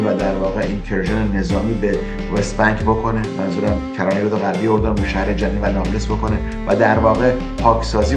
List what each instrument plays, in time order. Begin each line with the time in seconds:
Already playing: harpsichord E3 A3 C4 E4, synth texture A3 A4, cello C4
0.19 analog synth bass D1, snare, ride
0.44 snare
0.62 analog synth bass D1, snare, ride
1.06 analog synth bass A1, harpsichord E3 A3 C4 G4, snare, ride
1.49 analog synth bass D1, harpsichord F3 A3 C4 E4, cello A3, celesta D4, kick, ride
1.93 cello G3, celesta A4, ride
2.19 snare
2.36 snare, ride
2.80 cello A3, celesta G4, kick, ride
3.04 analog synth bass D1
3.24 cello C4, celesta G4, ride
3.49 snare
3.67 kick, ride
4.10 celesta D5, snare, ride
4.36 snare
4.54 harpsichord F3 A3 C4 F4, snare, ride
4.78 analog synth bass A1, kick
4.97 harpsichord F3 A3 C4 E4, cello G3, celesta D4, kick, ride
5.23 snare
5.41 celesta A4, ride
5.57 cello G3
5.66 snare
5.85 snare, ride
6.10 snare
6.15 cello A3
6.28 celesta G4, kick, ride
6.52 analog synth bass D1, ride
6.71 cello C4, celesta G4, ride
6.95 kick
7.15 analog synth bass D1, snare, ride
7.40 snare
7.58 analog synth bass A1, celesta D5, snare, ride
8.01 analog synth bass D2, harpsichord F3 A3 C4 F4, ride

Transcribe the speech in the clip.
و در واقع اینکرژن نظامی به وست بانک بکنه. منظورم کرانه غربی اردن به شهر جنین و نابلس بکنه و در واقع پاکسازی